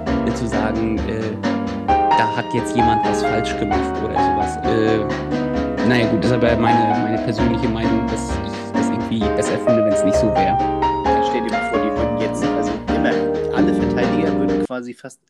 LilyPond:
<<
  \new Staff \with { instrumentName = "Grand piano" } { \time 4/4 \key f \minor \tempo 4 = 131 fes''4. r2 r8 | g''8 bes''4 r8 aes''4 f''4 | ges''4 aes''8 ges''2 r8 | r4 fes''4 fes''8 aes''8 ges''8 fes''8~ |
fes''4. r2 r8 | r4 ees''4 ees''8 g''4 bes''8 | aes''4 f''8 des''8 d''4. r8 | \key ees \major r1 | }
  \new Staff \with { instrumentName = "Tine electric piano" } { \time 4/4 \key f \minor r1 | r1 | r1 | r1 |
r1 | r1 | r1 | \key ees \major r8 bes'8 aes'8 <f g d' ges'>8 g'4. bes'8 | }
  \new Staff \with { instrumentName = "Nylon-string guitar" } { \time 4/4 \key f \minor << { <e bes des'>8 r8 <e bes des'>2 <e bes des'>4 | <aes ees' g'>4. <aes ees' g'>4 <aes ees' g'>4. | <a des' ges'>4 <a des' ges'>8 r8 <c' e' fis'>8 <c' e' fis'>4 <e ces' ees'>8~ | <e ces' ees'>8 <fes ces' ees'>4 <fes ces' ees'>4 <fes ces' ees'>4. |
<bes des' e'>8 r8 <bes des' e'>2 <bes des' e'>8 r8 | <aes ees' g'>4 r8 <aes ees' g'>4. <aes ees' g'>4 | <des' aes' c''>4. <aes d' f'>4. <aes d' f'>8 r8 | \key ees \major <g bes d'>4 r8 <g bes d'>4 <g bes d'>4. | } \\ { c2 g,2 | f2 c2 | ees2 d2 | des2 aes,2 |
c2 g2 | f2 c2 | bes2 bes,2 | ees2 bes,2 | } >> }
  \new Staff \with { instrumentName = "Upright bass" } { \clef bass \time 4/4 \key f \minor c,2 g,2 | f,2 c,2 | ees,2 d,2 | des,2 aes,,2 |
c,2 g,2 | f,2 c,2 | bes,,2 bes,,2 | \key ees \major ees,2 bes,,2 | }
  \new DrumStaff \with { instrumentName = "Drums" } \drummode { \time 4/4 <bd ss sn>8 sn8 <ss sn>8 <bd sn>8 <bd sn>8 sn8 <ss sn>8 <bd sn>8 | <bd sn>8 <ss sn>8 sn8 <bd sn>8 <bd sn>8 <ss sn>8 sn8 <bd sn>8 | <bd ss sn>8 sn8 <ss sn>8 <bd sn>8 <bd sn>8 sn8 <ss sn>8 <bd sn>8 | <bd sn>8 <ss sn>8 sn8 <bd sn>8 <bd sn>8 <ss sn>8 sn8 <bd sn>8 |
<bd ss sn>8 sn8 <ss sn>8 <bd sn>8 <bd sn>8 sn8 <ss sn>8 <bd sn>8 | <bd sn>8 <ss sn>8 sn8 <bd sn>8 <bd sn>8 <ss sn>8 sn8 <bd sn>8 | <bd ss sn>8 sn8 <ss sn>8 <bd sn>8 <bd sn>8 sn8 <ss sn>8 <bd sn>8 | <bd sn>8 <ss sn>8 sn8 <bd sn>8 <bd sn>8 <ss sn>8 sn8 <bd sn>8 | }
>>